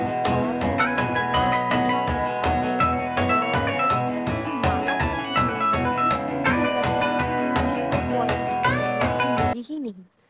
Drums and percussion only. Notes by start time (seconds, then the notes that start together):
0.25 cajon slap
0.61 cajon bass, cajon slap
0.80 cajon slap
0.89 cajon slap
0.98 cajon slap
1.16 cajon slap
1.34 cajon bass, cajon slap
1.71 cajon slap
1.89 cajon slap
2.07 cajon bass, cajon slap
2.26 cajon slap
2.44 cajon slap
2.62 cajon slap
2.80 cajon bass, cajon slap
3.17 cajon slap
3.35 cajon slap
3.53 cajon bass, cajon slap
3.72 cajon slap
3.90 cajon slap
4.08 cajon slap
4.27 cajon bass, cajon slap
4.36 cajon slap
4.46 cajon slap
4.55 cajon slap
4.63 cajon bass, cajon slap
4.82 cajon slap
5.00 cajon bass, cajon slap
5.19 cajon slap
5.28 cajon slap
5.37 cajon bass, cajon slap
5.56 cajon slap
5.74 cajon bass, cajon slap
5.83 cajon slap
6.02 cajon slap
6.10 cajon bass, cajon slap
6.29 cajon slap
6.47 cajon bass, cajon slap
6.66 cajon slap
6.75 cajon slap
6.83 cajon bass, cajon slap
7.02 cajon slap
7.19 cajon bass, cajon slap
7.29 cajon slap
7.47 cajon slap
7.56 cajon bass, cajon slap
7.92 cajon bass, cajon slap
8.01 cajon slap
8.11 cajon slap
8.20 cajon slap
8.29 cajon bass, cajon slap
8.65 cajon bass, cajon slap
8.93 cajon slap
9.01 cajon bass, cajon slap
9.20 cajon slap
9.38 cajon bass, cajon slap
9.47 cajon slap